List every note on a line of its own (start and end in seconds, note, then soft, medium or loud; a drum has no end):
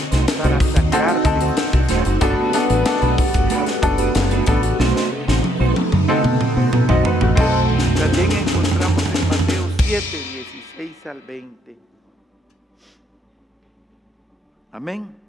0.00 2.19 D3 medium
0.00 2.19 C4 medium
0.00 2.19 D#4 medium
0.00 4.76 F#4 medium
0.11 0.24 C2 medium
0.11 0.26 A3 medium
0.11 0.27 D#4 soft
0.11 0.27 F#4 medium
0.11 0.27 C5 medium
0.11 snare soft
0.11 closed hi-hat soft
0.28 muted clean electric guitar stroke soft
0.28 snare loud
0.28 closed hi-hat medium
0.44 0.56 C2 medium
0.44 0.59 A3 medium
0.44 0.59 D#4 medium
0.44 0.59 F#4 medium
0.44 0.59 C5 medium
0.44 closed hi-hat soft
0.60 muted clean electric guitar stroke soft
0.60 kick loud
0.60 open hi-hat medium
0.76 0.89 D#2 medium
0.76 muted clean electric guitar stroke soft
0.76 kick loud
0.76 closed hi-hat medium
0.92 1.11 A3 medium
0.92 1.17 C4 medium
0.92 1.17 D#4 medium
0.92 1.08 D#4 medium
0.92 1.17 F#4 medium
0.92 1.08 F#4 medium
0.92 1.17 A4 loud
0.92 1.07 C5 medium
0.92 closed hi-hat medium
1.08 muted clean electric guitar stroke soft
1.08 closed hi-hat soft
1.25 1.49 D2 medium
1.25 1.99 C4 medium
1.25 1.99 D#4 medium
1.25 1.99 F#4 medium
1.25 1.99 A4 loud
1.25 muted clean electric guitar stroke soft
1.25 kick medium
1.25 closed hi-hat medium
1.41 1.56 A3 soft
1.41 1.56 D#4 medium
1.41 1.56 F#4 medium
1.41 1.56 C5 medium
1.41 closed hi-hat medium
1.57 muted clean electric guitar stroke soft
1.57 snare loud
1.57 closed hi-hat medium
1.73 1.86 C2 medium
1.73 muted clean electric guitar stroke soft
1.73 kick loud
1.73 closed hi-hat soft
1.89 2.02 D#1 medium
1.89 2.05 A3 medium
1.89 2.05 D#4 loud
1.89 2.04 F#4 medium
1.89 2.04 C5 loud
1.89 snare soft
1.89 closed hi-hat medium
2.05 2.18 F#1 medium
2.05 2.20 A3 medium
2.05 2.21 D#4 medium
2.05 2.20 F#4 medium
2.05 2.20 C5 medium
2.05 closed hi-hat soft
2.21 2.34 G1 loud
2.21 4.77 G3 medium
2.21 2.51 A3 medium
2.21 4.77 A3 medium
2.21 2.46 B3 loud
2.21 7.33 B3 medium
2.21 2.46 D4 medium
2.21 2.51 D4 medium
2.21 2.46 F#4 medium
2.21 2.51 F#4 medium
2.21 2.47 A4 loud
2.21 2.52 B4 medium
2.21 kick loud
2.21 closed hi-hat medium
2.53 2.78 B3 medium
2.53 2.79 D4 medium
2.53 2.79 F#4 medium
2.53 2.79 A4 loud
2.53 muted clean electric guitar stroke soft
2.53 snare soft
2.53 closed hi-hat medium
2.69 2.82 A1 medium
2.69 2.84 A3 soft
2.69 2.85 D4 medium
2.69 2.85 F#4 medium
2.69 2.84 B4 medium
2.69 closed hi-hat soft
2.85 3.60 B3 loud
2.85 3.60 D4 medium
2.85 3.60 F#4 medium
2.85 3.60 A4 loud
2.85 muted clean electric guitar stroke soft
2.85 snare loud
2.85 closed hi-hat medium
3.01 3.14 B1 medium
3.01 3.17 A3 medium
3.01 3.17 D4 medium
3.01 3.18 F#4 medium
3.01 3.18 B4 medium
3.01 closed hi-hat soft
3.18 muted clean electric guitar stroke soft
3.18 kick loud
3.18 open hi-hat medium
3.34 3.47 G1 medium
3.34 muted clean electric guitar stroke soft
3.34 kick loud
3.34 closed hi-hat medium
3.50 3.69 A3 medium
3.50 3.66 D4 medium
3.50 3.66 F#4 medium
3.50 3.65 B4 medium
3.50 closed hi-hat medium
3.66 muted clean electric guitar stroke soft
3.66 snare soft
3.66 closed hi-hat soft
3.82 4.07 F#1 medium
3.82 4.32 B3 medium
3.82 4.32 D4 medium
3.82 4.32 F#4 medium
3.82 4.32 A4 loud
3.82 muted clean electric guitar stroke soft
3.82 kick loud
3.82 closed hi-hat medium
3.98 4.14 A3 medium
3.98 4.14 D4 medium
3.98 4.14 F#4 medium
3.98 4.14 B4 medium
3.98 closed hi-hat medium
4.15 4.40 F#1 loud
4.15 snare loud
4.15 closed hi-hat medium
4.31 4.46 A3 medium
4.31 4.46 D4 medium
4.31 4.47 F#4 medium
4.31 4.47 B4 medium
4.31 closed hi-hat soft
4.46 4.72 A1 medium
4.46 4.62 A3 medium
4.46 4.79 B3 medium
4.46 4.62 D4 medium
4.46 4.80 D4 medium
4.46 4.62 F#4 medium
4.46 4.80 F#4 medium
4.46 4.80 A4 loud
4.46 4.62 B4 medium
4.46 kick loud
4.46 closed hi-hat medium
4.63 closed hi-hat soft
4.79 4.92 B1 loud
4.79 7.35 C3 medium
4.79 5.09 A3 medium
4.79 7.35 A3 medium
4.79 5.09 D#4 medium
4.79 7.35 D#4 medium
4.79 5.09 F#4 loud
4.79 5.10 C5 medium
4.79 snare medium
4.96 snare medium
5.12 muted clean electric guitar stroke soft
5.28 5.40 A1 medium
5.28 5.42 A3 soft
5.28 5.43 D#4 medium
5.28 5.43 F#4 medium
5.28 5.43 C5 medium
5.28 snare medium
5.43 muted clean electric guitar stroke soft
5.43 high tom medium
5.60 5.72 B1 medium
5.60 5.75 A3 medium
5.60 5.75 D#4 medium
5.60 5.76 F#4 medium
5.60 5.76 C5 medium
5.76 muted clean electric guitar stroke soft
5.76 high tom medium
5.92 6.05 F#2 medium
5.92 muted clean electric guitar stroke soft
5.92 mid tom medium
6.08 6.27 A3 medium
6.08 6.33 C4 medium
6.08 6.24 D#4 medium
6.08 6.33 D#4 medium
6.08 6.23 F#4 loud
6.08 6.33 F#4 medium
6.08 6.34 A4 loud
6.08 6.23 C5 loud
6.24 6.37 B2 loud
6.24 muted clean electric guitar stroke soft
6.24 mid tom medium
6.40 muted clean electric guitar stroke soft
6.40 mid tom medium
6.57 6.69 B2 loud
6.57 6.72 A3 medium
6.57 6.72 D#4 medium
6.57 6.72 F#4 medium
6.57 6.72 C5 medium
6.73 6.85 B2 loud
6.73 muted clean electric guitar stroke soft
6.73 mid tom medium
6.89 7.01 B1 medium
6.89 7.04 A3 medium
6.89 7.04 D#4 medium
6.89 7.05 F#4 medium
6.89 7.05 C5 medium
6.89 7.04 D#5 medium
6.89 floor tom medium
7.05 7.20 A3 medium
7.05 7.20 D#4 medium
7.05 7.21 D#4 medium
7.05 7.20 F#4 medium
7.05 7.21 B4 medium
7.05 7.20 C5 medium
7.05 floor tom loud
7.21 7.34 A1 medium
7.21 7.52 A3 medium
7.21 7.37 F#4 medium
7.21 muted clean electric guitar stroke soft
7.21 floor tom loud
7.35 9.88 B1 loud
7.35 9.88 B2 medium
7.35 10.44 A3 medium
7.35 9.88 A3 medium
7.35 9.87 C4 medium
7.35 9.88 C4 medium
7.35 9.88 D#4 medium
7.35 10.44 D#4 medium
7.35 9.89 F#4 medium
7.35 10.44 F#4 medium
7.35 kick loud
7.35 crash medium
7.40 9.89 A4 loud
7.40 10.44 C5 medium
7.70 floor tom soft
7.79 snare soft
7.86 floor tom medium
7.95 snare medium
8.03 floor tom medium
8.12 snare medium
8.20 floor tom medium
8.29 snare medium
8.38 floor tom medium
8.47 snare medium
8.55 floor tom medium
8.63 snare medium
8.71 floor tom medium
8.80 snare medium
8.88 floor tom medium
8.97 snare medium
9.06 floor tom medium
9.14 snare medium
9.22 floor tom medium
9.31 snare medium
9.39 floor tom medium
9.48 snare medium
9.79 kick loud
9.79 crash loud